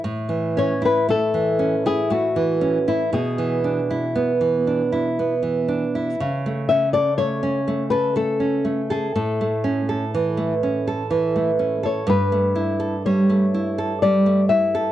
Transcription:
X:1
M:3/4
L:1/16
Q:1/4=60
K:A
V:1 name="Nylon-string guitar"
z2 c B A3 G F3 E | G12 | z2 e d c3 B A3 G | A8- A3 c |
B4 c4 d2 e2 |]
V:2 name="Nylon-string guitar"
A,, E, C E A, E, C E A, E, C E | B,, E, D E B, E, D E B, E, D E | C, A, C A A, C A, A A, C A, A | A,, A, C A E, A, C A E, A, C A |
=G,, A, E A =G, A, E A G, A, E A |]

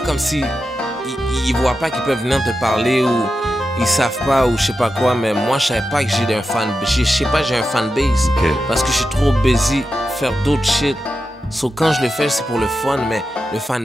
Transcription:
X:1
M:3/4
L:1/16
Q:1/4=158
K:Cm
V:1 name="Bandoneon"
f2 e2 d2 c2 B2 G2 | G2 B2 B4 e2 g2 | a2 f2 e2 d2 c2 A2 | A2 c2 c4 e2 f2 |
g2 f2 e2 z2 d2 f2 | g3/2 g/2 f2 d2 z2 =B2 d2 | f2 e2 d3 c d3 B | c6 B2 c2 e2 |
[K:Gm] d2 c2 d/2 e/2 d B2 d2 c2 | B2 A2 (3B2 B2 B2 z4 | z4 ^f2 =e2 ^c2 =B2 | A4 z2 B2 c2 e2 |]
V:2 name="Hollow-body jazz guitar"
z12 | z12 | z12 | z12 |
z12 | z12 | z12 | z4 B2 A2 G4 |
[K:Gm] z12 | z12 | z12 | z12 |]
V:3 name="Five-string banjo"
z4 [B,CEG]2 z2 [B,CEG]2 z2 | z4 [B,CEG]2 z2 [B,CEG]2 z2 | z4 [A,CFA]2 z2 [A,CFA]2 z2 | z4 [A,CFA]2 z2 [A,CFA]2 z2 |
z4 [=B,DFG]2 z2 [B,DFG]2 z2 | z4 [=B,DFG]2 z2 [B,DFG]2 z2 | z4 [CDEG]2 z2 [CDEG]2 z2 | z4 [CDEG]2 z2 [CDEG]2 z2 |
[K:Gm] z4 [B,DFG]2 z2 [B,DFG]2 z2 | z4 [B,DEG]2 z2 [B,DEG]2 z2 | z4 [A,^C=EG]2 z2 [A,CEG]2 z2 | z4 [A,D^FA]2 z2 [A,DFA]2 z2 |]
V:4 name="Upright bass" clef=bass
C,,8 z4 | C,,8 z4 | F,,8 z4 | F,,8 B,,,2 A,,,2 |
G,,8 z4 | G,,8 z4 | C,,8 z4 | C,,6 C,,2 B,,,2 G,,,2 |
[K:Gm] G,,,8 z4 | G,,,8 z4 | A,,,8 z4 | D,,8 z4 |]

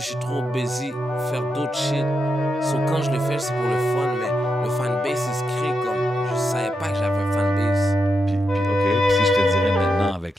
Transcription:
X:1
M:4/4
L:1/16
Q:1/4=72
K:Bm
V:1 name="Clarinet"
d f d f d f d f e c e c e c e c | d f d f d f d f d f d f d f d f | d8 d8 |]
V:2 name="Clarinet"
F B F B F B F B c ^A c A c A c A | F B F B F B F B F B F B F B F B | B8 B8 |]
V:3 name="Tenor saxophone"
z4 D4 ^D6 E2 | F4 D4 F6 E2 | D6 z2 B6 G2 |]
V:4 name="Bass clarinet" clef=bass
B,,4 B,,4 C,4 C,4 | B,,4 B,,4 B,,4 B,,4 | G,,12 F,,4 |]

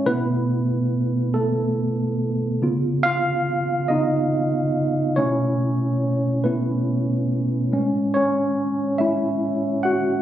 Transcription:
X:1
M:6/8
L:1/8
Q:3/8=47
K:Bmix
V:1 name="Tine electric piano"
[B,B]3 [A,A]2 z | z [^E^e]2 [Dd]3 | [Cc]3 [B,B]2 z | z [Cc]2 [Ee]2 [Ff] |]
V:2 name="Tine electric piano"
[B,,A,E]6 | [C,B,^E]3 [C,B,E] z2 | [B,,A,E]3 [B,,A,E] z2 | [A,,G,C] z2 [A,,G,C] z2 |]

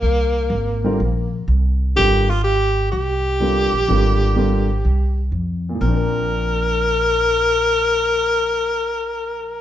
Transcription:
X:1
M:4/4
L:1/8
Q:"Swing" 1/4=125
K:Ablyd
V:1 name="Tenor saxophone"
B,6 z2 | G F G2 G4- | G6 z2 | B8- |
B8 |]
V:2 name="Grand piano"
z3 [D,G,CFB] z4 | [D,G,CFB] z4 z [D,G,CFB] z | [D,G,CFB]2 [D,G,CFB] z4 z | [B,,F,CDB]8- |
[B,,F,CDB]8 |]
V:3 name="Upright bass" clef=bass
C,,2 A,,,2 B,,,2 C,,2 | A,,,4 C,,3 B,,, | A,,,4 C,,2 F,,2 | B,,,8- |
B,,,8 |]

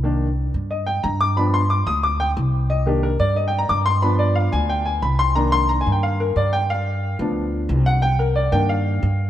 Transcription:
X:1
M:4/4
L:1/8
Q:1/4=180
K:Cm
V:1 name="Upright piano"
z4 e g b d' | =b c' d' e' d' g z2 | e G B d (3e g b d' c' | =b d f a g a b c' |
b c' (3b a g f B d g | f3 z4 ^f | g B d g f4 |]
V:2 name="Upright piano"
[E,B,D] z6 z | [F,=B,D] z6 z | z [E,B,D] z6 | [F,=B,D]8 |
[E,B,D]8 | z3 [F,=B,D]4- [F,B,D] | z3 [E,B,D]3 z2 |]
V:3 name="Upright bass" clef=bass
C,,3 G,,3 G,,2- | G,,3 D,,3 C,,2- | C,,3 G,,3 G,,2- | G,,3 D,,3 C,,2- |
C,,3 G,,3 G,,2- | G,,3 D,,3 C,,2- | C,,3 G,,3 G,,2 |]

